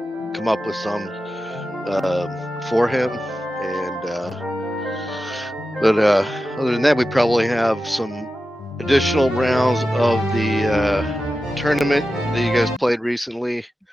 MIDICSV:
0, 0, Header, 1, 12, 480
1, 0, Start_track
1, 0, Tempo, 450789
1, 393, Time_signature, 6, 3, 24, 8
1, 6616, Tempo, 473186
1, 13262, End_track
2, 0, Start_track
2, 0, Title_t, "Flute section"
2, 0, Program_c, 0, 73
2, 0, Note_on_c, 0, 76, 40
2, 384, Note_off_c, 0, 76, 0
2, 398, Note_on_c, 0, 84, 54
2, 1102, Note_off_c, 0, 84, 0
2, 1110, Note_on_c, 0, 81, 56
2, 1813, Note_off_c, 0, 81, 0
2, 1832, Note_on_c, 0, 77, 64
2, 2069, Note_off_c, 0, 77, 0
2, 2070, Note_on_c, 0, 72, 53
2, 2305, Note_off_c, 0, 72, 0
2, 2311, Note_on_c, 0, 81, 47
2, 2522, Note_off_c, 0, 81, 0
2, 2535, Note_on_c, 0, 81, 64
2, 3231, Note_off_c, 0, 81, 0
2, 3245, Note_on_c, 0, 86, 66
2, 3485, Note_off_c, 0, 86, 0
2, 3490, Note_on_c, 0, 84, 71
2, 4367, Note_off_c, 0, 84, 0
2, 4684, Note_on_c, 0, 82, 68
2, 5149, Note_off_c, 0, 82, 0
2, 5157, Note_on_c, 0, 84, 61
2, 5396, Note_on_c, 0, 86, 68
2, 5397, Note_off_c, 0, 84, 0
2, 5638, Note_off_c, 0, 86, 0
2, 6124, Note_on_c, 0, 84, 67
2, 6352, Note_off_c, 0, 84, 0
2, 6376, Note_on_c, 0, 79, 54
2, 6851, Note_on_c, 0, 81, 56
2, 6854, Note_off_c, 0, 79, 0
2, 7083, Note_off_c, 0, 81, 0
2, 7093, Note_on_c, 0, 78, 45
2, 7561, Note_off_c, 0, 78, 0
2, 7571, Note_on_c, 0, 79, 52
2, 8753, Note_off_c, 0, 79, 0
2, 9265, Note_on_c, 0, 77, 53
2, 9711, Note_off_c, 0, 77, 0
2, 9744, Note_on_c, 0, 78, 57
2, 9983, Note_off_c, 0, 78, 0
2, 9985, Note_on_c, 0, 81, 70
2, 10459, Note_on_c, 0, 79, 77
2, 10464, Note_off_c, 0, 81, 0
2, 11171, Note_off_c, 0, 79, 0
2, 11191, Note_on_c, 0, 74, 67
2, 11426, Note_off_c, 0, 74, 0
2, 11432, Note_on_c, 0, 75, 58
2, 11667, Note_on_c, 0, 74, 55
2, 11670, Note_off_c, 0, 75, 0
2, 11906, Note_off_c, 0, 74, 0
2, 12143, Note_on_c, 0, 79, 69
2, 12584, Note_off_c, 0, 79, 0
2, 12619, Note_on_c, 0, 81, 62
2, 12848, Note_on_c, 0, 84, 73
2, 12851, Note_off_c, 0, 81, 0
2, 13262, Note_off_c, 0, 84, 0
2, 13262, End_track
3, 0, Start_track
3, 0, Title_t, "Violin section"
3, 0, Program_c, 1, 48
3, 9253, Note_on_c, 1, 65, 60
3, 9705, Note_off_c, 1, 65, 0
3, 9729, Note_on_c, 1, 66, 60
3, 9971, Note_off_c, 1, 66, 0
3, 9971, Note_on_c, 1, 69, 61
3, 10452, Note_on_c, 1, 67, 61
3, 10457, Note_off_c, 1, 69, 0
3, 11175, Note_on_c, 1, 62, 57
3, 11182, Note_off_c, 1, 67, 0
3, 11256, Note_off_c, 1, 62, 0
3, 11413, Note_on_c, 1, 63, 60
3, 11655, Note_off_c, 1, 63, 0
3, 11660, Note_on_c, 1, 62, 57
3, 11741, Note_off_c, 1, 62, 0
3, 11898, Note_on_c, 1, 82, 40
3, 12013, Note_off_c, 1, 82, 0
3, 12015, Note_on_c, 1, 77, 45
3, 12137, Note_on_c, 1, 82, 45
3, 12139, Note_off_c, 1, 77, 0
3, 12258, Note_on_c, 1, 77, 48
3, 12259, Note_off_c, 1, 82, 0
3, 12370, Note_on_c, 1, 82, 45
3, 12379, Note_off_c, 1, 77, 0
3, 12485, Note_off_c, 1, 82, 0
3, 12490, Note_on_c, 1, 77, 45
3, 12608, Note_on_c, 1, 81, 45
3, 12613, Note_off_c, 1, 77, 0
3, 12723, Note_off_c, 1, 81, 0
3, 12733, Note_on_c, 1, 77, 43
3, 12854, Note_off_c, 1, 77, 0
3, 12855, Note_on_c, 1, 81, 47
3, 12971, Note_on_c, 1, 77, 45
3, 12975, Note_off_c, 1, 81, 0
3, 13092, Note_off_c, 1, 77, 0
3, 13093, Note_on_c, 1, 81, 50
3, 13205, Note_off_c, 1, 81, 0
3, 13218, Note_on_c, 1, 77, 42
3, 13262, Note_off_c, 1, 77, 0
3, 13262, End_track
4, 0, Start_track
4, 0, Title_t, "Oboe"
4, 0, Program_c, 2, 68
4, 0, Note_on_c, 2, 79, 37
4, 396, Note_off_c, 2, 79, 0
4, 402, Note_on_c, 2, 81, 41
4, 1119, Note_on_c, 2, 77, 54
4, 1135, Note_off_c, 2, 81, 0
4, 2538, Note_off_c, 2, 77, 0
4, 2544, Note_on_c, 2, 77, 55
4, 3250, Note_on_c, 2, 81, 53
4, 3266, Note_off_c, 2, 77, 0
4, 4398, Note_off_c, 2, 81, 0
4, 4675, Note_on_c, 2, 82, 51
4, 5351, Note_off_c, 2, 82, 0
4, 5383, Note_on_c, 2, 82, 62
4, 6118, Note_on_c, 2, 79, 47
4, 6134, Note_off_c, 2, 82, 0
4, 6851, Note_on_c, 2, 81, 51
4, 6866, Note_off_c, 2, 79, 0
4, 7558, Note_off_c, 2, 81, 0
4, 7564, Note_on_c, 2, 82, 44
4, 8749, Note_off_c, 2, 82, 0
4, 9250, Note_on_c, 2, 65, 57
4, 9704, Note_off_c, 2, 65, 0
4, 9740, Note_on_c, 2, 66, 65
4, 9982, Note_on_c, 2, 69, 65
4, 9997, Note_off_c, 2, 66, 0
4, 10455, Note_on_c, 2, 67, 65
4, 10471, Note_off_c, 2, 69, 0
4, 11173, Note_off_c, 2, 67, 0
4, 11180, Note_on_c, 2, 62, 70
4, 11290, Note_off_c, 2, 62, 0
4, 11417, Note_on_c, 2, 63, 59
4, 11527, Note_off_c, 2, 63, 0
4, 11663, Note_on_c, 2, 62, 61
4, 11771, Note_off_c, 2, 62, 0
4, 12149, Note_on_c, 2, 67, 68
4, 12587, Note_off_c, 2, 67, 0
4, 12611, Note_on_c, 2, 69, 74
4, 12847, Note_off_c, 2, 69, 0
4, 12857, Note_on_c, 2, 72, 77
4, 13262, Note_off_c, 2, 72, 0
4, 13262, End_track
5, 0, Start_track
5, 0, Title_t, "Violin section"
5, 0, Program_c, 3, 48
5, 9257, Note_on_c, 3, 65, 73
5, 9707, Note_off_c, 3, 65, 0
5, 9747, Note_on_c, 3, 66, 63
5, 9979, Note_on_c, 3, 69, 61
5, 9985, Note_off_c, 3, 66, 0
5, 10451, Note_off_c, 3, 69, 0
5, 10460, Note_on_c, 3, 67, 78
5, 11172, Note_off_c, 3, 67, 0
5, 11183, Note_on_c, 3, 62, 73
5, 11426, Note_off_c, 3, 62, 0
5, 11431, Note_on_c, 3, 63, 61
5, 11667, Note_on_c, 3, 62, 60
5, 11669, Note_off_c, 3, 63, 0
5, 11901, Note_off_c, 3, 62, 0
5, 11910, Note_on_c, 3, 74, 51
5, 12019, Note_off_c, 3, 74, 0
5, 12026, Note_on_c, 3, 70, 48
5, 12145, Note_off_c, 3, 70, 0
5, 12150, Note_on_c, 3, 74, 47
5, 12262, Note_on_c, 3, 70, 46
5, 12266, Note_off_c, 3, 74, 0
5, 12381, Note_off_c, 3, 70, 0
5, 12383, Note_on_c, 3, 74, 50
5, 12493, Note_off_c, 3, 74, 0
5, 12499, Note_on_c, 3, 70, 51
5, 12617, Note_off_c, 3, 70, 0
5, 12619, Note_on_c, 3, 75, 52
5, 12729, Note_off_c, 3, 75, 0
5, 12744, Note_on_c, 3, 72, 43
5, 12859, Note_off_c, 3, 72, 0
5, 12860, Note_on_c, 3, 75, 46
5, 12977, Note_off_c, 3, 75, 0
5, 12983, Note_on_c, 3, 72, 43
5, 13089, Note_on_c, 3, 75, 49
5, 13099, Note_off_c, 3, 72, 0
5, 13203, Note_off_c, 3, 75, 0
5, 13220, Note_on_c, 3, 72, 51
5, 13262, Note_off_c, 3, 72, 0
5, 13262, End_track
6, 0, Start_track
6, 0, Title_t, "Clarinet"
6, 0, Program_c, 4, 71
6, 0, Note_on_c, 4, 64, 44
6, 392, Note_on_c, 4, 72, 58
6, 408, Note_off_c, 4, 64, 0
6, 1113, Note_on_c, 4, 69, 52
6, 1129, Note_off_c, 4, 72, 0
6, 1829, Note_off_c, 4, 69, 0
6, 1837, Note_on_c, 4, 65, 59
6, 1942, Note_off_c, 4, 65, 0
6, 2084, Note_on_c, 4, 60, 53
6, 2187, Note_off_c, 4, 60, 0
6, 2321, Note_on_c, 4, 69, 57
6, 2543, Note_off_c, 4, 69, 0
6, 2562, Note_on_c, 4, 69, 64
6, 3255, Note_on_c, 4, 74, 67
6, 3271, Note_off_c, 4, 69, 0
6, 3490, Note_off_c, 4, 74, 0
6, 3497, Note_on_c, 4, 72, 80
6, 4384, Note_off_c, 4, 72, 0
6, 4685, Note_on_c, 4, 70, 70
6, 5125, Note_off_c, 4, 70, 0
6, 5164, Note_on_c, 4, 72, 73
6, 5270, Note_off_c, 4, 72, 0
6, 5404, Note_on_c, 4, 74, 61
6, 5511, Note_off_c, 4, 74, 0
6, 6128, Note_on_c, 4, 72, 71
6, 6238, Note_off_c, 4, 72, 0
6, 6378, Note_on_c, 4, 67, 66
6, 6857, Note_on_c, 4, 69, 55
6, 6872, Note_off_c, 4, 67, 0
6, 7092, Note_on_c, 4, 66, 49
6, 7108, Note_off_c, 4, 69, 0
6, 7569, Note_on_c, 4, 67, 45
6, 7584, Note_off_c, 4, 66, 0
6, 8776, Note_off_c, 4, 67, 0
6, 9263, Note_on_c, 4, 65, 64
6, 9739, Note_on_c, 4, 66, 55
6, 9754, Note_off_c, 4, 65, 0
6, 9991, Note_on_c, 4, 69, 67
6, 10006, Note_off_c, 4, 66, 0
6, 10466, Note_on_c, 4, 67, 59
6, 10481, Note_off_c, 4, 69, 0
6, 11190, Note_on_c, 4, 62, 61
6, 11205, Note_off_c, 4, 67, 0
6, 11421, Note_off_c, 4, 62, 0
6, 11427, Note_on_c, 4, 63, 68
6, 11535, Note_off_c, 4, 63, 0
6, 11667, Note_on_c, 4, 62, 60
6, 11901, Note_off_c, 4, 62, 0
6, 11910, Note_on_c, 4, 74, 51
6, 12016, Note_off_c, 4, 74, 0
6, 12149, Note_on_c, 4, 74, 48
6, 12255, Note_off_c, 4, 74, 0
6, 12393, Note_on_c, 4, 74, 49
6, 12497, Note_off_c, 4, 74, 0
6, 12626, Note_on_c, 4, 75, 48
6, 12731, Note_off_c, 4, 75, 0
6, 12856, Note_on_c, 4, 75, 55
6, 12963, Note_off_c, 4, 75, 0
6, 13101, Note_on_c, 4, 75, 53
6, 13207, Note_off_c, 4, 75, 0
6, 13262, End_track
7, 0, Start_track
7, 0, Title_t, "Cello section"
7, 0, Program_c, 5, 48
7, 9258, Note_on_c, 5, 65, 72
7, 9708, Note_off_c, 5, 65, 0
7, 9740, Note_on_c, 5, 66, 69
7, 9978, Note_on_c, 5, 69, 73
7, 9981, Note_off_c, 5, 66, 0
7, 10456, Note_on_c, 5, 67, 72
7, 10460, Note_off_c, 5, 69, 0
7, 11180, Note_on_c, 5, 62, 68
7, 11184, Note_off_c, 5, 67, 0
7, 11423, Note_on_c, 5, 63, 59
7, 11425, Note_off_c, 5, 62, 0
7, 11504, Note_off_c, 5, 63, 0
7, 11661, Note_on_c, 5, 62, 63
7, 11898, Note_off_c, 5, 62, 0
7, 12140, Note_on_c, 5, 67, 77
7, 12583, Note_off_c, 5, 67, 0
7, 12611, Note_on_c, 5, 69, 69
7, 12852, Note_off_c, 5, 69, 0
7, 12852, Note_on_c, 5, 72, 84
7, 13262, Note_off_c, 5, 72, 0
7, 13262, End_track
8, 0, Start_track
8, 0, Title_t, "Harp"
8, 0, Program_c, 6, 46
8, 0, Note_on_c, 6, 52, 34
8, 0, Note_on_c, 6, 60, 28
8, 0, Note_on_c, 6, 67, 29
8, 0, Note_on_c, 6, 70, 27
8, 202, Note_on_c, 6, 53, 38
8, 251, Note_on_c, 6, 57, 31
8, 299, Note_on_c, 6, 65, 28
8, 318, Note_off_c, 6, 52, 0
8, 348, Note_on_c, 6, 69, 33
8, 365, Note_off_c, 6, 67, 0
8, 389, Note_off_c, 6, 70, 0
8, 1641, Note_on_c, 6, 50, 42
8, 1675, Note_off_c, 6, 57, 0
8, 1688, Note_on_c, 6, 57, 35
8, 1723, Note_off_c, 6, 65, 0
8, 1736, Note_on_c, 6, 65, 35
8, 1771, Note_off_c, 6, 69, 0
8, 1777, Note_off_c, 6, 60, 0
8, 1784, Note_on_c, 6, 69, 36
8, 3061, Note_on_c, 6, 42, 46
8, 3095, Note_off_c, 6, 57, 0
8, 3108, Note_on_c, 6, 57, 44
8, 3157, Note_on_c, 6, 62, 38
8, 3171, Note_off_c, 6, 53, 0
8, 3172, Note_off_c, 6, 50, 0
8, 3191, Note_off_c, 6, 69, 0
8, 3204, Note_on_c, 6, 69, 44
8, 3220, Note_off_c, 6, 65, 0
8, 4495, Note_on_c, 6, 43, 47
8, 4541, Note_on_c, 6, 58, 37
8, 4578, Note_off_c, 6, 62, 0
8, 4591, Note_on_c, 6, 62, 41
8, 4607, Note_off_c, 6, 42, 0
8, 4630, Note_off_c, 6, 57, 0
8, 4637, Note_on_c, 6, 67, 37
8, 4679, Note_off_c, 6, 69, 0
8, 5929, Note_on_c, 6, 51, 46
8, 5977, Note_on_c, 6, 60, 35
8, 6024, Note_on_c, 6, 63, 36
8, 6051, Note_off_c, 6, 43, 0
8, 6058, Note_off_c, 6, 67, 0
8, 6071, Note_on_c, 6, 67, 38
8, 6074, Note_off_c, 6, 58, 0
8, 6099, Note_off_c, 6, 62, 0
8, 6663, Note_on_c, 6, 50, 41
8, 6696, Note_off_c, 6, 60, 0
8, 6709, Note_on_c, 6, 60, 35
8, 6740, Note_off_c, 6, 63, 0
8, 6752, Note_on_c, 6, 63, 37
8, 6776, Note_off_c, 6, 51, 0
8, 6798, Note_on_c, 6, 69, 33
8, 6844, Note_off_c, 6, 67, 0
8, 7378, Note_on_c, 6, 43, 35
8, 7426, Note_on_c, 6, 58, 34
8, 7471, Note_on_c, 6, 62, 29
8, 7493, Note_off_c, 6, 50, 0
8, 7516, Note_off_c, 6, 60, 0
8, 7516, Note_on_c, 6, 67, 30
8, 7538, Note_off_c, 6, 63, 0
8, 7560, Note_off_c, 6, 69, 0
8, 8941, Note_off_c, 6, 43, 0
8, 9019, Note_on_c, 6, 43, 50
8, 9137, Note_on_c, 6, 50, 37
8, 9246, Note_off_c, 6, 62, 0
8, 9259, Note_on_c, 6, 62, 40
8, 9376, Note_on_c, 6, 70, 43
8, 9500, Note_on_c, 6, 74, 50
8, 9620, Note_on_c, 6, 79, 43
8, 9691, Note_off_c, 6, 58, 0
8, 9736, Note_off_c, 6, 67, 0
8, 9739, Note_on_c, 6, 42, 51
8, 9759, Note_off_c, 6, 70, 0
8, 9761, Note_off_c, 6, 50, 0
8, 9761, Note_off_c, 6, 79, 0
8, 9763, Note_off_c, 6, 43, 0
8, 9856, Note_on_c, 6, 54, 34
8, 9966, Note_off_c, 6, 62, 0
8, 9978, Note_on_c, 6, 62, 42
8, 10102, Note_on_c, 6, 72, 42
8, 10208, Note_off_c, 6, 74, 0
8, 10220, Note_on_c, 6, 74, 44
8, 10464, Note_on_c, 6, 43, 56
8, 10479, Note_off_c, 6, 54, 0
8, 10480, Note_off_c, 6, 42, 0
8, 10482, Note_off_c, 6, 72, 0
8, 10581, Note_on_c, 6, 50, 43
8, 10691, Note_off_c, 6, 62, 0
8, 10703, Note_on_c, 6, 62, 44
8, 10828, Note_on_c, 6, 70, 41
8, 10935, Note_off_c, 6, 74, 0
8, 10947, Note_on_c, 6, 74, 49
8, 11065, Note_on_c, 6, 82, 52
8, 11170, Note_off_c, 6, 74, 0
8, 11183, Note_on_c, 6, 74, 46
8, 11294, Note_off_c, 6, 70, 0
8, 11307, Note_on_c, 6, 70, 45
8, 11416, Note_off_c, 6, 62, 0
8, 11428, Note_on_c, 6, 62, 45
8, 11549, Note_on_c, 6, 58, 42
8, 11659, Note_off_c, 6, 50, 0
8, 11671, Note_on_c, 6, 50, 46
8, 11781, Note_off_c, 6, 58, 0
8, 11793, Note_on_c, 6, 58, 36
8, 11910, Note_on_c, 6, 46, 53
8, 11926, Note_off_c, 6, 43, 0
8, 11927, Note_off_c, 6, 50, 0
8, 12028, Note_on_c, 6, 53, 43
8, 12136, Note_off_c, 6, 62, 0
8, 12148, Note_on_c, 6, 62, 43
8, 12251, Note_off_c, 6, 70, 0
8, 12263, Note_on_c, 6, 70, 40
8, 12372, Note_off_c, 6, 74, 0
8, 12492, Note_off_c, 6, 82, 0
8, 12504, Note_on_c, 6, 82, 57
8, 12623, Note_on_c, 6, 45, 58
8, 12637, Note_off_c, 6, 70, 0
8, 12639, Note_off_c, 6, 46, 0
8, 12639, Note_off_c, 6, 62, 0
8, 12639, Note_off_c, 6, 82, 0
8, 12640, Note_off_c, 6, 58, 0
8, 12744, Note_on_c, 6, 57, 47
8, 13093, Note_on_c, 6, 77, 48
8, 13217, Note_on_c, 6, 84, 49
8, 13262, Note_off_c, 6, 45, 0
8, 13262, Note_off_c, 6, 53, 0
8, 13262, Note_off_c, 6, 57, 0
8, 13262, Note_off_c, 6, 77, 0
8, 13262, Note_off_c, 6, 84, 0
8, 13262, End_track
9, 0, Start_track
9, 0, Title_t, "Viola section"
9, 0, Program_c, 7, 48
9, 9261, Note_on_c, 7, 53, 55
9, 9709, Note_off_c, 7, 53, 0
9, 9741, Note_on_c, 7, 54, 56
9, 9977, Note_off_c, 7, 54, 0
9, 9986, Note_on_c, 7, 57, 59
9, 10455, Note_off_c, 7, 57, 0
9, 10461, Note_on_c, 7, 55, 67
9, 11172, Note_off_c, 7, 55, 0
9, 11190, Note_on_c, 7, 50, 58
9, 11430, Note_off_c, 7, 50, 0
9, 11430, Note_on_c, 7, 51, 57
9, 11667, Note_on_c, 7, 50, 60
9, 11669, Note_off_c, 7, 51, 0
9, 11901, Note_off_c, 7, 50, 0
9, 11907, Note_on_c, 7, 62, 45
9, 12017, Note_off_c, 7, 62, 0
9, 12025, Note_on_c, 7, 58, 40
9, 12144, Note_off_c, 7, 58, 0
9, 12149, Note_on_c, 7, 62, 43
9, 12263, Note_on_c, 7, 58, 48
9, 12265, Note_off_c, 7, 62, 0
9, 12380, Note_on_c, 7, 62, 47
9, 12381, Note_off_c, 7, 58, 0
9, 12489, Note_on_c, 7, 58, 45
9, 12491, Note_off_c, 7, 62, 0
9, 12606, Note_on_c, 7, 57, 46
9, 12613, Note_off_c, 7, 58, 0
9, 12722, Note_off_c, 7, 57, 0
9, 12726, Note_on_c, 7, 60, 47
9, 12846, Note_on_c, 7, 57, 42
9, 12850, Note_off_c, 7, 60, 0
9, 12967, Note_on_c, 7, 60, 46
9, 12970, Note_off_c, 7, 57, 0
9, 13085, Note_on_c, 7, 57, 52
9, 13090, Note_off_c, 7, 60, 0
9, 13201, Note_off_c, 7, 57, 0
9, 13206, Note_on_c, 7, 60, 52
9, 13262, Note_off_c, 7, 60, 0
9, 13262, End_track
10, 0, Start_track
10, 0, Title_t, "French horn section"
10, 0, Program_c, 8, 60
10, 9257, Note_on_c, 8, 53, 64
10, 9707, Note_off_c, 8, 53, 0
10, 9742, Note_on_c, 8, 54, 46
10, 9850, Note_off_c, 8, 54, 0
10, 9988, Note_on_c, 8, 57, 62
10, 10456, Note_off_c, 8, 57, 0
10, 10473, Note_on_c, 8, 55, 64
10, 11192, Note_on_c, 8, 50, 53
10, 11193, Note_off_c, 8, 55, 0
10, 11431, Note_off_c, 8, 50, 0
10, 11433, Note_on_c, 8, 51, 58
10, 11665, Note_off_c, 8, 51, 0
10, 11673, Note_on_c, 8, 50, 52
10, 11909, Note_off_c, 8, 50, 0
10, 12144, Note_on_c, 8, 55, 62
10, 12585, Note_off_c, 8, 55, 0
10, 12621, Note_on_c, 8, 57, 60
10, 12852, Note_off_c, 8, 57, 0
10, 12858, Note_on_c, 8, 60, 72
10, 13262, Note_off_c, 8, 60, 0
10, 13262, End_track
11, 0, Start_track
11, 0, Title_t, "Bassoon"
11, 0, Program_c, 10, 70
11, 142, Note_on_c, 10, 55, 40
11, 390, Note_on_c, 10, 53, 45
11, 405, Note_off_c, 10, 55, 0
11, 631, Note_off_c, 10, 53, 0
11, 638, Note_on_c, 10, 50, 41
11, 745, Note_off_c, 10, 50, 0
11, 873, Note_on_c, 10, 46, 40
11, 1108, Note_off_c, 10, 46, 0
11, 1118, Note_on_c, 10, 45, 44
11, 1352, Note_on_c, 10, 46, 48
11, 1368, Note_off_c, 10, 45, 0
11, 1588, Note_off_c, 10, 46, 0
11, 1594, Note_on_c, 10, 48, 42
11, 1701, Note_off_c, 10, 48, 0
11, 1828, Note_on_c, 10, 50, 49
11, 2070, Note_on_c, 10, 55, 44
11, 2086, Note_off_c, 10, 50, 0
11, 2300, Note_off_c, 10, 55, 0
11, 2306, Note_on_c, 10, 58, 48
11, 2539, Note_on_c, 10, 62, 53
11, 2555, Note_off_c, 10, 58, 0
11, 2769, Note_off_c, 10, 62, 0
11, 2776, Note_on_c, 10, 58, 51
11, 3005, Note_off_c, 10, 58, 0
11, 3010, Note_on_c, 10, 55, 51
11, 3243, Note_off_c, 10, 55, 0
11, 3252, Note_on_c, 10, 54, 57
11, 3484, Note_off_c, 10, 54, 0
11, 3494, Note_on_c, 10, 57, 51
11, 3728, Note_on_c, 10, 60, 51
11, 3744, Note_off_c, 10, 57, 0
11, 3959, Note_off_c, 10, 60, 0
11, 3965, Note_on_c, 10, 62, 50
11, 4199, Note_off_c, 10, 62, 0
11, 4206, Note_on_c, 10, 58, 60
11, 4440, Note_off_c, 10, 58, 0
11, 4447, Note_on_c, 10, 57, 50
11, 4679, Note_off_c, 10, 57, 0
11, 4687, Note_on_c, 10, 55, 56
11, 4793, Note_off_c, 10, 55, 0
11, 4922, Note_on_c, 10, 53, 52
11, 5161, Note_on_c, 10, 51, 53
11, 5177, Note_off_c, 10, 53, 0
11, 5392, Note_off_c, 10, 51, 0
11, 5399, Note_on_c, 10, 50, 52
11, 5635, Note_off_c, 10, 50, 0
11, 5642, Note_on_c, 10, 48, 51
11, 5878, Note_off_c, 10, 48, 0
11, 5883, Note_on_c, 10, 50, 43
11, 5992, Note_off_c, 10, 50, 0
11, 6126, Note_on_c, 10, 51, 47
11, 6369, Note_on_c, 10, 53, 49
11, 6385, Note_off_c, 10, 51, 0
11, 6610, Note_on_c, 10, 51, 44
11, 6626, Note_off_c, 10, 53, 0
11, 6845, Note_off_c, 10, 51, 0
11, 6851, Note_on_c, 10, 50, 50
11, 7083, Note_off_c, 10, 50, 0
11, 7088, Note_on_c, 10, 51, 44
11, 7314, Note_off_c, 10, 51, 0
11, 7320, Note_on_c, 10, 54, 44
11, 7559, Note_off_c, 10, 54, 0
11, 7566, Note_on_c, 10, 55, 42
11, 7804, Note_off_c, 10, 55, 0
11, 7808, Note_on_c, 10, 58, 35
11, 8040, Note_off_c, 10, 58, 0
11, 8046, Note_on_c, 10, 60, 35
11, 8286, Note_off_c, 10, 60, 0
11, 8291, Note_on_c, 10, 62, 42
11, 8400, Note_off_c, 10, 62, 0
11, 8533, Note_on_c, 10, 63, 42
11, 8778, Note_on_c, 10, 65, 43
11, 8793, Note_off_c, 10, 63, 0
11, 9017, Note_off_c, 10, 65, 0
11, 9255, Note_on_c, 10, 53, 60
11, 9736, Note_on_c, 10, 54, 55
11, 9752, Note_off_c, 10, 53, 0
11, 9971, Note_off_c, 10, 54, 0
11, 9978, Note_on_c, 10, 57, 71
11, 10450, Note_off_c, 10, 57, 0
11, 10460, Note_on_c, 10, 55, 72
11, 11183, Note_on_c, 10, 50, 63
11, 11198, Note_off_c, 10, 55, 0
11, 11429, Note_on_c, 10, 51, 65
11, 11444, Note_off_c, 10, 50, 0
11, 11657, Note_off_c, 10, 51, 0
11, 11663, Note_on_c, 10, 50, 52
11, 11771, Note_off_c, 10, 50, 0
11, 11904, Note_on_c, 10, 53, 53
11, 12012, Note_off_c, 10, 53, 0
11, 12145, Note_on_c, 10, 53, 46
11, 12252, Note_off_c, 10, 53, 0
11, 12375, Note_on_c, 10, 53, 47
11, 12483, Note_off_c, 10, 53, 0
11, 12613, Note_on_c, 10, 53, 58
11, 12721, Note_off_c, 10, 53, 0
11, 12854, Note_on_c, 10, 53, 57
11, 12962, Note_off_c, 10, 53, 0
11, 13094, Note_on_c, 10, 53, 51
11, 13202, Note_off_c, 10, 53, 0
11, 13262, End_track
12, 0, Start_track
12, 0, Title_t, "Double bass section"
12, 0, Program_c, 11, 48
12, 9260, Note_on_c, 11, 41, 57
12, 9709, Note_off_c, 11, 41, 0
12, 9746, Note_on_c, 11, 42, 52
12, 9980, Note_on_c, 11, 45, 56
12, 9984, Note_off_c, 11, 42, 0
12, 10461, Note_off_c, 11, 45, 0
12, 10465, Note_on_c, 11, 43, 65
12, 11184, Note_on_c, 11, 38, 58
12, 11189, Note_off_c, 11, 43, 0
12, 11422, Note_off_c, 11, 38, 0
12, 11428, Note_on_c, 11, 39, 56
12, 11509, Note_off_c, 11, 39, 0
12, 11666, Note_on_c, 11, 38, 59
12, 11900, Note_off_c, 11, 38, 0
12, 11910, Note_on_c, 11, 34, 62
12, 12536, Note_off_c, 11, 34, 0
12, 12622, Note_on_c, 11, 33, 69
12, 13251, Note_off_c, 11, 33, 0
12, 13262, End_track
0, 0, End_of_file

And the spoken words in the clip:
come up with some uh, for him and uh but uh other than that we probably have some additional rounds of the uh, tournament that you guys played recently